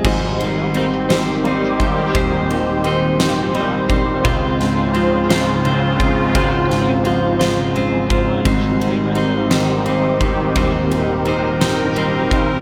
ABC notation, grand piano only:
X:1
M:6/8
L:1/8
Q:3/8=57
K:Ab
V:1 name="Grand piano" clef=bass
[A,,,A,,] E, C E, G, E, | [E,,,E,,] E, C E, G, E, | D,, A,, F, A,, D, A,, | A,,, A,, F, A,, D, A,, |
[A,,,A,,] E, E E, C E, | [E,,,E,,] E, E E, C E, |]